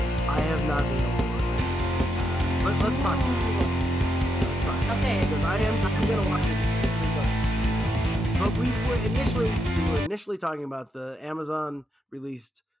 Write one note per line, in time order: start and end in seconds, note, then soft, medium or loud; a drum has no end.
0.00 0.37 A#1 loud
0.00 1.38 A#2 medium
0.00 1.40 F3 loud
0.00 1.56 A#3 medium
0.00 1.37 A#3 loud
0.00 1.56 F4 medium
0.00 1.56 C5 medium
0.06 0.13 A#2 medium
0.06 0.14 F3 medium
0.13 0.21 A#2 medium
0.13 0.22 F3 medium
0.18 kick medium
0.22 0.29 A#2 medium
0.22 0.29 F3 medium
0.30 0.37 A#2 medium
0.30 0.37 F3 medium
0.37 0.77 A#1 medium
0.37 0.44 A#2 medium
0.37 0.45 F3 medium
0.37 kick loud
0.37 snare loud
0.37 crash medium
0.44 0.51 A#2 medium
0.44 0.52 F3 medium
0.51 0.59 A#2 medium
0.51 0.60 F3 medium
0.59 0.67 A#2 medium
0.59 0.67 F3 medium
0.59 kick medium
0.67 0.75 A#2 medium
0.67 0.75 F3 medium
0.75 0.98 A#1 loud
0.75 0.82 A#2 medium
0.75 0.82 F3 medium
0.75 kick loud
0.75 crash medium
0.83 0.90 A#2 medium
0.83 0.90 F3 medium
0.91 0.97 A#2 medium
0.91 0.99 F3 medium
0.98 1.18 A#1 loud
0.98 1.05 A#2 medium
0.98 1.05 F3 medium
0.98 kick medium
1.05 1.13 A#2 medium
1.05 1.13 F3 medium
1.14 1.21 A#2 medium
1.14 1.21 F3 medium
1.19 1.38 A#1 medium
1.19 1.29 A#2 medium
1.19 1.29 F3 medium
1.19 kick loud
1.19 snare loud
1.19 crash medium
1.29 1.36 A#2 medium
1.29 1.35 F3 medium
1.35 1.44 A#2 medium
1.35 1.43 F3 medium
1.35 1.58 A#3 medium
1.39 1.59 A#1 medium
1.39 1.61 F3 medium
1.39 kick medium
1.44 1.52 A#2 medium
1.44 1.52 F3 medium
1.52 1.59 A#2 medium
1.52 1.60 F3 medium
1.58 1.98 F1 loud
1.58 1.66 F2 medium
1.58 1.67 C3 medium
1.58 4.78 F3 medium
1.58 2.98 F3 loud
1.58 4.78 C4 medium
1.58 4.78 G4 medium
1.58 kick loud
1.58 crash medium
1.62 1.74 F2 medium
1.62 2.43 F3 loud
1.68 1.74 C3 medium
1.74 1.81 F2 medium
1.74 1.81 C3 medium
1.80 1.89 F2 medium
1.80 1.89 C3 medium
1.80 kick medium
1.90 1.96 F2 medium
1.90 1.97 C3 medium
1.96 2.38 F1 loud
1.96 2.04 F2 medium
1.96 2.05 C3 medium
1.96 kick loud
1.96 snare loud
1.96 crash medium
2.05 2.12 F2 medium
2.05 2.12 C3 medium
2.12 2.19 F2 medium
2.12 2.20 C3 medium
2.20 2.27 F2 medium
2.20 2.27 C3 medium
2.20 kick loud
2.28 2.35 F2 medium
2.28 2.35 C3 medium
2.36 2.42 F2 medium
2.36 2.43 C3 medium
2.40 2.59 F1 loud
2.40 2.50 F2 medium
2.40 2.50 C3 medium
2.40 3.21 F3 medium
2.40 kick loud
2.40 crash medium
2.51 2.57 F2 medium
2.51 2.58 C3 medium
2.58 2.79 F1 loud
2.58 2.65 F2 medium
2.58 2.66 C3 medium
2.58 kick medium
2.65 2.72 F2 medium
2.65 2.73 C3 medium
2.73 2.80 F2 medium
2.73 2.81 C3 medium
2.80 3.00 F1 loud
2.80 2.88 F2 medium
2.80 2.89 C3 medium
2.80 kick loud
2.80 snare loud
2.80 crash medium
2.89 2.96 F2 medium
2.89 2.95 C3 medium
2.96 3.03 F2 medium
2.96 3.03 C3 medium
2.96 3.19 F3 loud
3.00 3.20 F1 loud
3.00 3.10 F2 medium
3.00 3.12 C3 medium
3.00 kick medium
3.11 3.18 F2 medium
3.11 3.20 C3 medium
3.20 3.59 F1 loud
3.20 3.27 F2 medium
3.20 3.28 C3 medium
3.20 4.60 F3 loud
3.20 4.02 F3 loud
3.20 kick loud
3.20 crash medium
3.27 3.35 F2 medium
3.27 3.35 C3 medium
3.36 3.43 F2 medium
3.36 3.43 C3 medium
3.41 3.50 F2 medium
3.41 3.51 C3 medium
3.41 kick medium
3.51 3.58 F2 medium
3.51 3.59 C3 medium
3.58 4.00 F1 loud
3.58 3.65 F2 medium
3.58 3.66 C3 medium
3.58 kick loud
3.58 snare loud
3.58 crash medium
3.65 3.73 F2 medium
3.65 3.74 C3 medium
3.73 3.81 F2 medium
3.73 3.82 C3 medium
3.81 3.88 F2 medium
3.81 3.89 C3 medium
3.81 kick medium
3.88 3.96 F2 medium
3.88 3.97 C3 medium
3.97 4.20 F1 loud
3.97 4.04 F2 medium
3.97 4.05 C3 medium
3.97 kick loud
3.97 crash medium
4.04 4.11 F2 medium
4.04 4.12 C3 medium
4.04 4.82 F3 medium
4.12 4.20 F2 medium
4.12 4.19 C3 medium
4.20 4.41 F1 loud
4.20 4.26 F2 medium
4.20 4.28 C3 medium
4.20 kick medium
4.27 4.35 F2 medium
4.27 4.36 C3 medium
4.35 4.42 F2 medium
4.35 4.43 C3 medium
4.42 4.61 F1 loud
4.42 4.50 F2 medium
4.42 4.51 C3 medium
4.42 kick loud
4.42 snare loud
4.42 crash medium
4.51 4.58 F2 medium
4.51 4.59 C3 medium
4.58 4.66 F2 medium
4.58 4.65 C3 medium
4.58 4.80 F3 loud
4.58 kick loud
4.62 4.81 F1 medium
4.62 4.73 C3 medium
4.66 4.73 F2 medium
4.74 4.81 F2 medium
4.74 4.81 C3 medium
4.81 5.20 G1 loud
4.81 4.88 G2 medium
4.81 4.89 D3 medium
4.81 6.42 G3 medium
4.81 6.22 G3 loud
4.81 5.63 G3 loud
4.81 6.42 D4 medium
4.81 8.02 A4 medium
4.81 kick loud
4.81 crash medium
4.88 4.96 G2 medium
4.88 4.97 D3 medium
4.96 5.04 G2 medium
4.96 5.05 D3 medium
5.02 5.12 G2 medium
5.02 5.11 D3 medium
5.02 kick medium
5.12 5.18 G2 medium
5.12 5.19 D3 medium
5.19 5.61 G1 loud
5.19 5.26 G2 medium
5.19 5.27 D3 medium
5.19 kick loud
5.19 snare loud
5.19 crash medium
5.28 5.35 G2 medium
5.28 5.35 D3 medium
5.35 5.42 G2 medium
5.35 5.43 D3 medium
5.43 5.50 G2 medium
5.43 5.51 D3 medium
5.43 kick medium
5.51 5.57 G2 medium
5.51 5.58 D3 medium
5.58 5.65 G2 medium
5.58 5.65 D3 medium
5.63 5.82 G1 loud
5.63 5.73 G2 medium
5.63 5.73 D3 medium
5.63 6.44 G3 medium
5.63 kick loud
5.63 crash medium
5.74 5.81 G2 medium
5.74 5.82 D3 medium
5.82 6.02 G1 medium
5.82 5.89 G2 medium
5.82 5.89 D3 medium
5.82 kick medium
5.89 5.97 G2 medium
5.89 5.97 D3 medium
5.97 6.03 G2 medium
5.97 6.05 D3 medium
6.03 6.22 G1 loud
6.03 6.11 G2 medium
6.03 6.12 D3 medium
6.03 kick loud
6.03 snare loud
6.03 crash medium
6.12 6.20 G2 medium
6.12 6.19 D3 medium
6.19 6.27 G2 medium
6.19 6.27 D3 medium
6.23 6.42 G1 loud
6.23 6.35 D3 medium
6.23 6.42 G3 medium
6.23 kick loud
6.27 6.35 G2 medium
6.35 6.43 G2 medium
6.35 6.43 D3 medium
6.42 6.82 A1 loud
6.42 6.51 A2 medium
6.42 6.51 E3 loud
6.42 8.03 A3 medium
6.42 8.02 E4 medium
6.42 kick loud
6.42 crash medium
6.46 7.24 A3 loud
6.46 7.83 A3 loud
6.51 6.57 A2 medium
6.51 6.59 E3 medium
6.58 6.65 A2 medium
6.58 6.66 E3 medium
6.64 6.74 A2 medium
6.64 6.74 E3 medium
6.64 kick medium
6.74 6.81 A2 medium
6.74 6.82 E3 medium
6.81 7.22 A1 loud
6.81 6.88 A2 medium
6.81 6.89 E3 medium
6.81 kick loud
6.81 snare loud
6.81 crash medium
6.89 6.96 A2 medium
6.89 6.96 E3 medium
6.96 7.04 A2 medium
6.96 7.03 E3 medium
7.03 7.10 A2 medium
7.03 7.10 E3 loud
7.03 kick medium
7.10 7.18 A2 medium
7.10 7.18 E3 medium
7.19 7.26 A2 medium
7.19 7.27 E3 medium
7.23 7.43 A1 loud
7.23 8.03 A2 medium
7.23 kick loud
7.23 crash medium
7.27 7.34 A2 medium
7.27 7.34 E3 medium
7.27 8.05 A3 medium
7.34 7.42 A2 medium
7.34 7.42 E3 medium
7.42 7.63 A1 medium
7.42 7.49 A2 medium
7.42 7.50 E3 medium
7.42 kick medium
7.49 7.57 A2 medium
7.49 7.57 E3 medium
7.57 7.64 A2 medium
7.57 7.65 E3 medium
7.64 7.83 A1 loud
7.64 7.72 A2 medium
7.64 7.73 E3 medium
7.64 kick loud
7.72 7.80 A2 medium
7.72 7.81 E3 medium
7.81 8.03 A1 loud
7.81 7.87 A2 medium
7.81 7.87 E3 medium
7.81 8.03 A3 medium
7.85 7.95 A2 medium
7.85 7.95 E3 medium
7.85 mid tom loud
7.95 8.03 A2 medium
7.95 8.03 E3 medium
7.95 floor tom loud
8.04 8.14 A1 loud
8.04 8.13 A2 loud
8.04 8.14 E3 loud
8.04 kick medium
8.04 ride loud
8.15 8.24 A1 medium
8.15 8.23 A2 medium
8.15 8.24 E3 medium
8.15 kick medium
8.24 8.34 A1 medium
8.24 8.34 A2 medium
8.24 8.34 E3 medium
8.24 kick medium
8.24 ride medium
8.34 8.44 F2 medium
8.34 8.44 F3 medium
8.34 8.44 C4 loud
8.34 kick medium
8.45 8.54 A1 medium
8.45 8.54 A2 medium
8.45 8.54 E3 medium
8.45 kick medium
8.45 snare loud
8.45 ride loud
8.55 8.64 A1 medium
8.55 8.64 A2 medium
8.55 8.64 E3 medium
8.55 kick medium
8.65 8.84 A1 loud
8.65 8.84 A2 medium
8.65 8.85 E3 medium
8.65 8.85 A3 medium
8.65 kick medium
8.65 ride medium
8.75 kick medium
8.85 8.95 C2 medium
8.85 8.94 C3 medium
8.85 8.95 G3 loud
8.85 kick medium
8.85 ride medium
8.95 9.14 A1 medium
8.95 9.11 A2 medium
8.95 9.11 E3 medium
8.95 kick medium
9.06 kick medium
9.06 ride medium
9.15 9.25 D2 medium
9.15 9.25 D3 medium
9.15 9.25 A3 loud
9.15 kick medium
9.25 9.35 A1 medium
9.25 9.34 A2 medium
9.25 9.35 E3 medium
9.25 kick medium
9.25 snare loud
9.25 ride loud
9.36 9.45 A1 medium
9.36 9.44 A2 medium
9.36 9.45 E3 medium
9.36 kick medium
9.46 9.55 A1 loud
9.46 9.54 A2 medium
9.46 9.55 E3 loud
9.46 kick medium
9.46 ride medium
9.56 9.65 A1 medium
9.56 9.66 A2 medium
9.56 9.66 E3 medium
9.56 kick medium
9.66 9.94 F2 loud
9.66 9.96 F3 medium
9.66 9.96 C4 loud
9.66 9.96 F4 loud
9.66 kick medium
9.66 ride loud
9.76 kick medium
9.86 kick medium
9.86 ride medium
9.96 10.06 G2 medium
9.96 10.05 G3 medium
9.96 10.06 D4 medium
9.96 kick medium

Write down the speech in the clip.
I have not been able to watch it yet. Uh, but let's Ooh. talk about it. Let's talk about okay, it. Because I am be I'm going to watch it regardless. So, but we were initially we were initially talking about the Amazon released